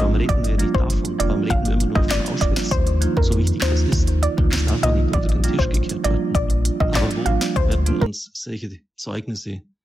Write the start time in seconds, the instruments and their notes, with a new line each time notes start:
Already playing: marimba F3
0.00 analog synth bass A1, marimba A3 C4 D4 F4
0.29 analog synth bass G1, synth pluck D5, kick, closed hi-hat
0.44 closed hi-hat
0.58 marimba F3 G3 A#3 D4 F4, closed hi-hat
0.74 analog synth bass G1, synth pluck C5, kick
0.90 closed hi-hat
1.05 closed hi-hat
1.19 analog synth bass F1, marimba F3 G3 A#3 D4 F4, synth pluck D5, closed hi-hat
1.50 analog synth bass G1, synth pluck F5, kick, closed hi-hat
1.65 closed hi-hat
1.79 marimba D4 F4, closed hi-hat
1.95 analog synth bass G1, marimba F3 G3 A#3 D4 F4, synth pluck D#5, kick, cross-stick
2.10 synth pluck D5, snare, clap, closed hi-hat
2.26 closed hi-hat
2.40 analog synth bass F1, marimba F3 G3 A#3 D4 F4, synth pluck D5, kick, closed hi-hat
2.56 snare
2.71 analog synth bass D#2, synth pluck C5, kick, closed hi-hat
2.87 closed hi-hat
3.01 marimba D#3 F3 A#3 D#4 F4, closed hi-hat
3.17 analog synth bass F2, synth pluck A#4, kick
3.32 closed hi-hat
3.47 closed hi-hat
3.61 analog synth bass D#2, marimba D#3 F3 A#3 D#4 F4, synth pluck C5, snare, clap, closed hi-hat
3.92 analog synth bass D#2, kick, closed hi-hat
4.07 closed hi-hat
4.22 marimba D#4 F4, synth pluck D5, closed hi-hat
4.37 analog synth bass D2, marimba D#3 F3 A#3 D#4 F4, kick
4.52 snare, clap, closed hi-hat
4.68 closed hi-hat
4.83 analog synth bass C2, marimba D#3 F3 A#3 D#4 F4, synth pluck D#5, closed hi-hat
5.13 analog synth bass A#1, synth pluck D5, kick, closed hi-hat
5.29 closed hi-hat
5.43 marimba F3 G3 A#3 D4 F4, closed hi-hat
5.59 analog synth bass A#1, synth pluck C5, kick
5.74 closed hi-hat
5.89 closed hi-hat
6.04 analog synth bass A1, marimba F3 G3 A#3 D4 F4, synth pluck D5, closed hi-hat
6.35 analog synth bass A#1, synth pluck D5, kick, closed hi-hat
6.50 closed hi-hat
6.65 marimba D4 F4, closed hi-hat
6.80 analog synth bass A#1, marimba F3 G3 A#3 D4 F4, synth pluck D#5, kick
6.95 synth pluck D5, snare, clap, closed hi-hat
7.11 closed hi-hat
7.25 analog synth bass A1, marimba F3 G3 A#3 D4 F4, synth pluck F5, closed hi-hat
7.41 snare
7.56 analog synth bass D2, synth pluck C5, kick, closed hi-hat
7.72 closed hi-hat
7.86 marimba F3 A3 C4 D4 F4, closed hi-hat
8.01 analog synth bass D#2, synth pluck A#4, kick